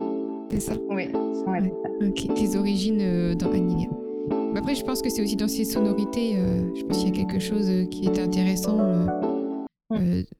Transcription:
0.00 A3 C#4 E4 G4 A4
1.14 A3 C#4 E4 G4 A4
2.29 A3 B3 D4 F#4 A4
3.44 A3 B3 D4 F#4 A4
4.31 A3 C#4 E4 G4 A4
5.75 A3 C#4 E4 G4 B4
6.90 F#3 A3 D4 F#4 A4
8.06 F#3 A3 D4 F#4 A4
8.64 B4 D5
8.79 C#5 E5
9.08 D5 F#5
9.22 A3 C4 E4 G4 A4
9.29 C#4

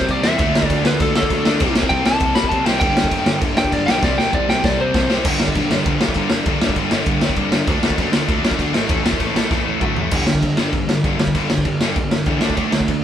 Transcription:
Already playing: C3 G3 C4 C5
0.01 kick
0.06 C2 C3 G3 C4, kick, crash
0.11 D5
0.22 E2 C3 G3 C4 E5, snare
0.37 D2 D3 A3 D4, kick, crash
0.55 snare
0.62 kick
0.67 D2 D5, kick, crash
0.83 D2 B4, snare
1.00 D2 A4, kick, crash
1.14 D3 A3 D4 A4, snare
1.23 kick
1.29 D2 D3 A3 D4, kick, crash
1.45 D2 D3 A3 D4, snare
1.60 C2 C3 G3 C4, kick, crash
1.76 snare
1.83 kick
1.89 C2 G5, kick, crash
2.06 C2 A5, snare
2.20 C2, kick, crash
2.35 C3 G3 C4 B5, snare
2.44 kick
2.49 C2 C3 G3 C4 A5, kick, crash
2.65 C2 C3 G3 C4 G5, snare
2.80 G1 G2 D3 G3 G5, kick, crash
2.97 snare
3.04 kick
3.11 G1, kick, crash
3.26 G1, snare
3.42 G1, kick, crash
3.55 G2 D3 G3 G5, snare
3.65 kick
3.70 G1 G2 D3 G3 D5, kick, crash
3.86 B1 G2 D3 G3 G5, snare
4.01 C2 C3 G3 C4 D5, kick, snare
4.18 G5, snare
4.33 C2 D5, kick
4.48 C2 G5, snare
4.64 C2 D5, kick, snare
4.78 C3 G3 C4 C5
4.92 C2 C3 G3 C4, kick, snare
5.08 C2 C3 G3 C4, snare
5.24 G1 G2 D3 G3, kick, crash
5.40 G1 G2 D3 G3, snare
5.48 kick
5.55 B1 G2 D3 G3, kick, crash
5.70 G1 G2 D3 G3, snare
5.86 G1 G2 D3 G3, kick, crash
6.01 B1 G2 D3 G3, snare
6.08 kick
6.14 G1 G2 D3 G3, kick, crash
6.30 G1 G2 D3 G3, snare
6.46 G1 G2 D3 G3, kick, crash
6.60 D2 G2 D3 G3, snare
6.69 kick
6.76 G1 G2 D3 G3, kick, crash
6.91 G1 G2 D3 G3, snare
7.06 G1 G2 D3 G3, kick, crash
7.21 G2 D3 G3, snare
7.29 kick
7.36 C2 G2 D3 G3, kick, crash
7.51 G1 G2 D3 G3, snare
7.67 D2 D3 A3 D4, kick, crash
7.81 D2 D3 A3 D4, snare
7.90 kick
7.97 F#2 D3 A3 D4, kick, crash
8.12 D2 D3 A3 D4, snare
8.28 D2 D3 A3 D4, kick, crash
8.42 F#2 D3 A3 D4, snare
8.51 kick
8.58 D2 D3 A3 D4, kick, crash
8.73 A1 A2 E3 A3, snare
8.89 A1 A2 E3 A3, kick, crash
9.04 E1 A2 E3 A3, snare
9.13 kick
9.20 A1 A2 E3 A3, kick, crash
9.34 A1 A2 E3 A3, snare
9.51 A1 A2 E3 A3, kick, snare
9.67 A2 E3 A3
9.81 D2 A2 E3 A3, kick, mid tom
9.96 A1 A2 E3 A3, floor tom
10.11 G1 G2 D3 G3, kick, crash
10.25 G1 G2 D3, snare
10.35 kick
10.42 G1 G2 D3, kick, crash
10.57 G2 D3 G3, snare
10.72 G1 G2 D3, kick, crash
10.87 G1 G2 D3, snare
11.03 G1 G2 D3 G3, kick, crash
11.18 G1 G2 D3 G3, snare
11.27 kick
11.35 G1 G2 D3 G3, kick, crash
11.50 G1 G2 D3, snare
11.58 kick
11.65 G1 G2 D3, kick, crash
11.81 G2 D3 G3, snare
11.96 G1 G2 D3, kick, crash
12.11 G1 G2 D3, snare
12.26 E2 G2 D3 G3, kick, crash
12.40 D2 D3 A3 D4, snare
12.50 kick
12.56 D2 D3 A3 D4, kick, crash
12.72 D2 D3 A3, snare
12.80 kick
12.87 D2 D3 A3, kick, crash

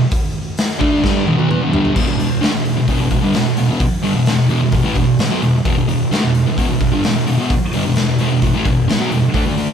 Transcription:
0.11 kick, open hi-hat
0.57 snare, open hi-hat
0.70 snare
0.79 D3 A3 D4, kick
1.02 G2 D3 G3, kick, snare
1.27 E2 B2, high tom
1.37 B2 F#3, high tom
1.49 E3 B3, mid tom
1.61 E2 B2
1.71 G2 D3 G3, floor tom
1.85 floor tom
1.94 E2 B2, kick, crash
2.07 E2 B2
2.18 E2 B2, open hi-hat
2.41 D3 A3, snare, open hi-hat
2.52 E2 B2
2.65 open hi-hat
2.77 E2 B2
2.88 E2 B2, kick, open hi-hat
3.00 E2 B2
3.11 E2 B2, kick, open hi-hat
3.22 G2 D3
3.34 E2 B2, snare, open hi-hat
3.57 E2 B2, open hi-hat
3.69 E2 B2
3.80 muted distorted electric guitar stroke, kick, open hi-hat
4.03 G2 D3, open hi-hat
4.15 E2 B2
4.26 E2 B2, snare, open hi-hat
4.49 E2 B2, open hi-hat
4.62 E2 B2
4.72 E2 B2, kick, open hi-hat
4.83 A2 E3
4.95 E2 B2, kick, open hi-hat
5.19 E2 B2, snare, open hi-hat
5.30 B2 F#3
5.43 E2 B2, open hi-hat
5.55 muted distorted electric guitar stroke
5.65 E2 B2, kick, open hi-hat
5.77 E2 B2
5.88 E2 B2, open hi-hat
6.12 D3 A3, snare, open hi-hat
6.22 E2 B2
6.35 open hi-hat
6.46 E2 B2
6.58 E2 B2, kick, open hi-hat
6.69 E2 B2
6.81 E2 B2, kick, open hi-hat
6.92 G2 D3
7.04 E2 B2, snare, open hi-hat
7.26 E2 B2, open hi-hat
7.38 E2 B2
7.50 muted distorted electric guitar stroke, kick, open hi-hat
7.73 G2 D3, open hi-hat
7.85 E2 B2
7.96 E2 B2, snare, open hi-hat
8.19 E2 B2, open hi-hat
8.31 E2 B2
8.42 E2 B2, kick, open hi-hat
8.54 A2 E3
8.65 E2 B2, kick, open hi-hat
8.88 E2 B2, snare, open hi-hat
8.98 B2 F#3
9.11 E2 B2, open hi-hat
9.23 muted distorted electric guitar stroke
9.33 D3 A3, kick, open hi-hat
9.46 D3 A3
9.57 D3 A3, open hi-hat

